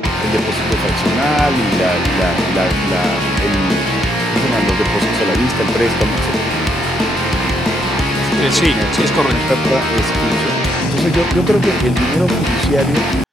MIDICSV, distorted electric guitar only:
0, 0, Header, 1, 2, 480
1, 0, Start_track
1, 0, Tempo, 330943
1, 81, Time_signature, 4, 2, 24, 8
1, 19199, End_track
2, 0, Start_track
2, 0, Title_t, "Distorted electric guitar"
2, 0, Program_c, 0, 30
2, 55, Note_on_c, 0, 41, 87
2, 68, Note_on_c, 0, 48, 98
2, 77, Note_on_c, 0, 53, 98
2, 536, Note_off_c, 0, 41, 0
2, 539, Note_off_c, 0, 48, 0
2, 542, Note_on_c, 0, 41, 79
2, 556, Note_on_c, 0, 48, 88
2, 557, Note_off_c, 0, 53, 0
2, 562, Note_on_c, 0, 53, 83
2, 768, Note_off_c, 0, 48, 0
2, 771, Note_off_c, 0, 53, 0
2, 776, Note_on_c, 0, 53, 77
2, 786, Note_on_c, 0, 48, 83
2, 788, Note_off_c, 0, 41, 0
2, 794, Note_on_c, 0, 41, 68
2, 1008, Note_off_c, 0, 41, 0
2, 1016, Note_off_c, 0, 48, 0
2, 1026, Note_on_c, 0, 41, 93
2, 1034, Note_on_c, 0, 48, 85
2, 1038, Note_off_c, 0, 53, 0
2, 1044, Note_on_c, 0, 53, 91
2, 1499, Note_off_c, 0, 41, 0
2, 1517, Note_off_c, 0, 48, 0
2, 1517, Note_on_c, 0, 41, 66
2, 1534, Note_on_c, 0, 48, 75
2, 1540, Note_off_c, 0, 53, 0
2, 1545, Note_on_c, 0, 53, 81
2, 1740, Note_off_c, 0, 48, 0
2, 1741, Note_off_c, 0, 53, 0
2, 1747, Note_on_c, 0, 53, 96
2, 1748, Note_off_c, 0, 41, 0
2, 1757, Note_on_c, 0, 48, 84
2, 1766, Note_on_c, 0, 41, 79
2, 1981, Note_off_c, 0, 41, 0
2, 1996, Note_off_c, 0, 48, 0
2, 1998, Note_on_c, 0, 41, 89
2, 2011, Note_off_c, 0, 53, 0
2, 2013, Note_on_c, 0, 48, 77
2, 2017, Note_on_c, 0, 53, 94
2, 2454, Note_off_c, 0, 41, 0
2, 2460, Note_off_c, 0, 48, 0
2, 2472, Note_on_c, 0, 41, 82
2, 2477, Note_off_c, 0, 53, 0
2, 2477, Note_on_c, 0, 48, 91
2, 2482, Note_on_c, 0, 53, 91
2, 2706, Note_off_c, 0, 53, 0
2, 2708, Note_off_c, 0, 48, 0
2, 2712, Note_on_c, 0, 53, 92
2, 2720, Note_off_c, 0, 41, 0
2, 2725, Note_on_c, 0, 48, 68
2, 2737, Note_on_c, 0, 41, 73
2, 2938, Note_off_c, 0, 41, 0
2, 2949, Note_off_c, 0, 48, 0
2, 2956, Note_on_c, 0, 41, 78
2, 2966, Note_on_c, 0, 48, 108
2, 2967, Note_off_c, 0, 53, 0
2, 2973, Note_on_c, 0, 53, 96
2, 3411, Note_off_c, 0, 41, 0
2, 3426, Note_off_c, 0, 48, 0
2, 3428, Note_on_c, 0, 41, 78
2, 3438, Note_off_c, 0, 53, 0
2, 3444, Note_on_c, 0, 48, 83
2, 3444, Note_on_c, 0, 53, 79
2, 3665, Note_off_c, 0, 53, 0
2, 3668, Note_off_c, 0, 48, 0
2, 3671, Note_on_c, 0, 53, 88
2, 3674, Note_off_c, 0, 41, 0
2, 3686, Note_on_c, 0, 48, 78
2, 3692, Note_on_c, 0, 41, 78
2, 3905, Note_off_c, 0, 48, 0
2, 3911, Note_on_c, 0, 49, 91
2, 3912, Note_off_c, 0, 41, 0
2, 3914, Note_off_c, 0, 53, 0
2, 3920, Note_on_c, 0, 56, 92
2, 3929, Note_on_c, 0, 61, 101
2, 4364, Note_off_c, 0, 49, 0
2, 4372, Note_off_c, 0, 56, 0
2, 4382, Note_on_c, 0, 49, 74
2, 4383, Note_off_c, 0, 61, 0
2, 4389, Note_on_c, 0, 56, 86
2, 4401, Note_on_c, 0, 61, 98
2, 4605, Note_off_c, 0, 56, 0
2, 4606, Note_off_c, 0, 61, 0
2, 4619, Note_off_c, 0, 49, 0
2, 4623, Note_on_c, 0, 56, 82
2, 4623, Note_on_c, 0, 61, 95
2, 4637, Note_on_c, 0, 49, 69
2, 4850, Note_off_c, 0, 49, 0
2, 4858, Note_off_c, 0, 56, 0
2, 4867, Note_on_c, 0, 49, 92
2, 4868, Note_off_c, 0, 61, 0
2, 4876, Note_on_c, 0, 56, 96
2, 4885, Note_on_c, 0, 61, 96
2, 5335, Note_off_c, 0, 49, 0
2, 5349, Note_off_c, 0, 56, 0
2, 5353, Note_on_c, 0, 49, 82
2, 5358, Note_off_c, 0, 61, 0
2, 5366, Note_on_c, 0, 56, 79
2, 5376, Note_on_c, 0, 61, 76
2, 5576, Note_off_c, 0, 61, 0
2, 5589, Note_off_c, 0, 56, 0
2, 5593, Note_on_c, 0, 61, 90
2, 5604, Note_off_c, 0, 49, 0
2, 5607, Note_on_c, 0, 56, 78
2, 5621, Note_on_c, 0, 49, 76
2, 5823, Note_off_c, 0, 61, 0
2, 5829, Note_off_c, 0, 49, 0
2, 5829, Note_off_c, 0, 56, 0
2, 5835, Note_on_c, 0, 46, 86
2, 5843, Note_on_c, 0, 53, 84
2, 5857, Note_on_c, 0, 58, 99
2, 6297, Note_off_c, 0, 46, 0
2, 6315, Note_on_c, 0, 46, 84
2, 6316, Note_off_c, 0, 58, 0
2, 6323, Note_off_c, 0, 53, 0
2, 6328, Note_on_c, 0, 53, 86
2, 6333, Note_on_c, 0, 58, 81
2, 6529, Note_off_c, 0, 58, 0
2, 6546, Note_on_c, 0, 58, 79
2, 6553, Note_off_c, 0, 46, 0
2, 6553, Note_off_c, 0, 53, 0
2, 6559, Note_on_c, 0, 53, 88
2, 6570, Note_on_c, 0, 46, 64
2, 6775, Note_off_c, 0, 46, 0
2, 6793, Note_off_c, 0, 58, 0
2, 6793, Note_on_c, 0, 46, 96
2, 6799, Note_off_c, 0, 53, 0
2, 6805, Note_on_c, 0, 53, 89
2, 6811, Note_on_c, 0, 58, 99
2, 7254, Note_off_c, 0, 46, 0
2, 7267, Note_off_c, 0, 53, 0
2, 7270, Note_off_c, 0, 58, 0
2, 7271, Note_on_c, 0, 46, 82
2, 7272, Note_on_c, 0, 53, 76
2, 7287, Note_on_c, 0, 58, 73
2, 7487, Note_off_c, 0, 58, 0
2, 7505, Note_on_c, 0, 58, 90
2, 7508, Note_off_c, 0, 46, 0
2, 7514, Note_off_c, 0, 53, 0
2, 7520, Note_on_c, 0, 53, 77
2, 7526, Note_on_c, 0, 46, 73
2, 7731, Note_on_c, 0, 41, 81
2, 7738, Note_off_c, 0, 58, 0
2, 7743, Note_off_c, 0, 46, 0
2, 7748, Note_on_c, 0, 48, 95
2, 7755, Note_off_c, 0, 53, 0
2, 7761, Note_on_c, 0, 53, 94
2, 8208, Note_off_c, 0, 48, 0
2, 8213, Note_off_c, 0, 41, 0
2, 8219, Note_on_c, 0, 41, 83
2, 8225, Note_on_c, 0, 48, 90
2, 8226, Note_off_c, 0, 53, 0
2, 8232, Note_on_c, 0, 53, 94
2, 8456, Note_off_c, 0, 48, 0
2, 8463, Note_off_c, 0, 53, 0
2, 8469, Note_on_c, 0, 53, 74
2, 8474, Note_on_c, 0, 48, 71
2, 8477, Note_off_c, 0, 41, 0
2, 8483, Note_on_c, 0, 41, 65
2, 8685, Note_off_c, 0, 41, 0
2, 8689, Note_off_c, 0, 48, 0
2, 8703, Note_on_c, 0, 41, 104
2, 8706, Note_on_c, 0, 48, 99
2, 8714, Note_off_c, 0, 53, 0
2, 8720, Note_on_c, 0, 53, 102
2, 9161, Note_off_c, 0, 41, 0
2, 9168, Note_off_c, 0, 48, 0
2, 9178, Note_on_c, 0, 41, 65
2, 9185, Note_on_c, 0, 48, 77
2, 9195, Note_off_c, 0, 53, 0
2, 9200, Note_on_c, 0, 53, 81
2, 9399, Note_off_c, 0, 53, 0
2, 9402, Note_off_c, 0, 48, 0
2, 9405, Note_on_c, 0, 53, 86
2, 9410, Note_off_c, 0, 41, 0
2, 9420, Note_on_c, 0, 48, 76
2, 9427, Note_on_c, 0, 41, 74
2, 9631, Note_off_c, 0, 41, 0
2, 9644, Note_off_c, 0, 48, 0
2, 9648, Note_on_c, 0, 41, 83
2, 9661, Note_on_c, 0, 48, 95
2, 9665, Note_off_c, 0, 53, 0
2, 9671, Note_on_c, 0, 53, 96
2, 10116, Note_off_c, 0, 41, 0
2, 10125, Note_off_c, 0, 48, 0
2, 10133, Note_on_c, 0, 41, 76
2, 10142, Note_on_c, 0, 48, 89
2, 10146, Note_off_c, 0, 53, 0
2, 10152, Note_on_c, 0, 53, 95
2, 10378, Note_off_c, 0, 48, 0
2, 10381, Note_off_c, 0, 53, 0
2, 10383, Note_off_c, 0, 41, 0
2, 10387, Note_on_c, 0, 53, 80
2, 10395, Note_on_c, 0, 48, 78
2, 10401, Note_on_c, 0, 41, 69
2, 10604, Note_off_c, 0, 41, 0
2, 10610, Note_off_c, 0, 48, 0
2, 10621, Note_on_c, 0, 41, 90
2, 10624, Note_off_c, 0, 53, 0
2, 10628, Note_on_c, 0, 48, 87
2, 10641, Note_on_c, 0, 53, 97
2, 11080, Note_off_c, 0, 41, 0
2, 11089, Note_off_c, 0, 48, 0
2, 11098, Note_off_c, 0, 53, 0
2, 11098, Note_on_c, 0, 41, 73
2, 11107, Note_on_c, 0, 48, 84
2, 11116, Note_on_c, 0, 53, 83
2, 11333, Note_off_c, 0, 53, 0
2, 11339, Note_off_c, 0, 48, 0
2, 11350, Note_on_c, 0, 53, 94
2, 11352, Note_off_c, 0, 41, 0
2, 11356, Note_on_c, 0, 48, 82
2, 11369, Note_on_c, 0, 41, 75
2, 11580, Note_off_c, 0, 53, 0
2, 11583, Note_off_c, 0, 48, 0
2, 11589, Note_off_c, 0, 41, 0
2, 11592, Note_on_c, 0, 49, 79
2, 11608, Note_on_c, 0, 56, 87
2, 11614, Note_on_c, 0, 61, 101
2, 12050, Note_off_c, 0, 49, 0
2, 12058, Note_off_c, 0, 56, 0
2, 12067, Note_on_c, 0, 49, 84
2, 12069, Note_off_c, 0, 61, 0
2, 12075, Note_on_c, 0, 56, 84
2, 12087, Note_on_c, 0, 61, 84
2, 12289, Note_off_c, 0, 61, 0
2, 12291, Note_off_c, 0, 56, 0
2, 12307, Note_on_c, 0, 61, 89
2, 12309, Note_on_c, 0, 56, 79
2, 12310, Note_off_c, 0, 49, 0
2, 12328, Note_on_c, 0, 49, 77
2, 12532, Note_off_c, 0, 49, 0
2, 12535, Note_off_c, 0, 56, 0
2, 12545, Note_off_c, 0, 61, 0
2, 12549, Note_on_c, 0, 49, 87
2, 12552, Note_on_c, 0, 56, 108
2, 12563, Note_on_c, 0, 61, 95
2, 13003, Note_off_c, 0, 49, 0
2, 13017, Note_off_c, 0, 56, 0
2, 13019, Note_off_c, 0, 61, 0
2, 13021, Note_on_c, 0, 49, 80
2, 13035, Note_on_c, 0, 56, 77
2, 13036, Note_on_c, 0, 61, 84
2, 13246, Note_off_c, 0, 61, 0
2, 13256, Note_off_c, 0, 56, 0
2, 13263, Note_off_c, 0, 49, 0
2, 13264, Note_on_c, 0, 61, 105
2, 13274, Note_on_c, 0, 56, 82
2, 13281, Note_on_c, 0, 49, 78
2, 13494, Note_off_c, 0, 49, 0
2, 13496, Note_off_c, 0, 61, 0
2, 13500, Note_on_c, 0, 51, 91
2, 13501, Note_off_c, 0, 56, 0
2, 13512, Note_on_c, 0, 58, 88
2, 13522, Note_on_c, 0, 63, 80
2, 13961, Note_off_c, 0, 51, 0
2, 13977, Note_off_c, 0, 58, 0
2, 13978, Note_on_c, 0, 51, 85
2, 13982, Note_off_c, 0, 63, 0
2, 13995, Note_on_c, 0, 58, 78
2, 14000, Note_on_c, 0, 63, 85
2, 14204, Note_off_c, 0, 63, 0
2, 14216, Note_off_c, 0, 58, 0
2, 14222, Note_on_c, 0, 63, 83
2, 14227, Note_off_c, 0, 51, 0
2, 14233, Note_on_c, 0, 58, 80
2, 14244, Note_on_c, 0, 51, 65
2, 14449, Note_off_c, 0, 51, 0
2, 14461, Note_off_c, 0, 58, 0
2, 14466, Note_off_c, 0, 63, 0
2, 14467, Note_on_c, 0, 51, 91
2, 14478, Note_on_c, 0, 58, 90
2, 14483, Note_on_c, 0, 63, 93
2, 14912, Note_off_c, 0, 51, 0
2, 14924, Note_off_c, 0, 58, 0
2, 14929, Note_on_c, 0, 51, 74
2, 14936, Note_off_c, 0, 63, 0
2, 14942, Note_on_c, 0, 58, 71
2, 14953, Note_on_c, 0, 63, 93
2, 15153, Note_off_c, 0, 63, 0
2, 15160, Note_off_c, 0, 58, 0
2, 15168, Note_off_c, 0, 51, 0
2, 15170, Note_on_c, 0, 63, 94
2, 15177, Note_on_c, 0, 58, 74
2, 15185, Note_on_c, 0, 51, 65
2, 15409, Note_off_c, 0, 63, 0
2, 15413, Note_off_c, 0, 58, 0
2, 15417, Note_off_c, 0, 51, 0
2, 15418, Note_on_c, 0, 41, 78
2, 15427, Note_on_c, 0, 48, 82
2, 15433, Note_on_c, 0, 53, 88
2, 15648, Note_off_c, 0, 41, 0
2, 15650, Note_off_c, 0, 48, 0
2, 15660, Note_off_c, 0, 53, 0
2, 15666, Note_on_c, 0, 41, 63
2, 15667, Note_on_c, 0, 48, 76
2, 15887, Note_off_c, 0, 41, 0
2, 15888, Note_off_c, 0, 48, 0
2, 15902, Note_on_c, 0, 41, 83
2, 15907, Note_on_c, 0, 48, 88
2, 16125, Note_off_c, 0, 41, 0
2, 16128, Note_off_c, 0, 48, 0
2, 16151, Note_on_c, 0, 41, 79
2, 16164, Note_on_c, 0, 48, 92
2, 16173, Note_on_c, 0, 53, 95
2, 16379, Note_off_c, 0, 41, 0
2, 16386, Note_off_c, 0, 48, 0
2, 16391, Note_off_c, 0, 53, 0
2, 16398, Note_on_c, 0, 41, 79
2, 16403, Note_on_c, 0, 48, 77
2, 16613, Note_off_c, 0, 41, 0
2, 16616, Note_off_c, 0, 48, 0
2, 16631, Note_on_c, 0, 41, 76
2, 16637, Note_on_c, 0, 48, 89
2, 16841, Note_off_c, 0, 41, 0
2, 16853, Note_off_c, 0, 48, 0
2, 16858, Note_on_c, 0, 41, 86
2, 16870, Note_on_c, 0, 48, 93
2, 16880, Note_on_c, 0, 53, 87
2, 17080, Note_off_c, 0, 41, 0
2, 17090, Note_off_c, 0, 48, 0
2, 17098, Note_on_c, 0, 41, 77
2, 17104, Note_off_c, 0, 53, 0
2, 17108, Note_on_c, 0, 48, 72
2, 17323, Note_off_c, 0, 41, 0
2, 17328, Note_off_c, 0, 48, 0
2, 17343, Note_on_c, 0, 41, 82
2, 17345, Note_on_c, 0, 48, 86
2, 17361, Note_on_c, 0, 53, 85
2, 17542, Note_off_c, 0, 41, 0
2, 17551, Note_off_c, 0, 48, 0
2, 17559, Note_on_c, 0, 41, 62
2, 17569, Note_on_c, 0, 48, 70
2, 17584, Note_off_c, 0, 53, 0
2, 17794, Note_off_c, 0, 41, 0
2, 17799, Note_off_c, 0, 48, 0
2, 17812, Note_on_c, 0, 41, 74
2, 17816, Note_on_c, 0, 48, 87
2, 18021, Note_off_c, 0, 41, 0
2, 18027, Note_off_c, 0, 48, 0
2, 18038, Note_on_c, 0, 41, 85
2, 18045, Note_on_c, 0, 48, 86
2, 18056, Note_on_c, 0, 53, 95
2, 18273, Note_off_c, 0, 41, 0
2, 18287, Note_off_c, 0, 48, 0
2, 18291, Note_on_c, 0, 41, 76
2, 18292, Note_off_c, 0, 53, 0
2, 18302, Note_on_c, 0, 48, 90
2, 18520, Note_off_c, 0, 41, 0
2, 18526, Note_off_c, 0, 48, 0
2, 18546, Note_on_c, 0, 48, 82
2, 18548, Note_on_c, 0, 41, 71
2, 18760, Note_off_c, 0, 41, 0
2, 18768, Note_off_c, 0, 48, 0
2, 18778, Note_on_c, 0, 41, 88
2, 18785, Note_on_c, 0, 48, 90
2, 18793, Note_on_c, 0, 53, 94
2, 19000, Note_off_c, 0, 41, 0
2, 19006, Note_off_c, 0, 48, 0
2, 19018, Note_on_c, 0, 41, 72
2, 19021, Note_off_c, 0, 53, 0
2, 19023, Note_on_c, 0, 48, 87
2, 19199, Note_off_c, 0, 41, 0
2, 19199, Note_off_c, 0, 48, 0
2, 19199, End_track
0, 0, End_of_file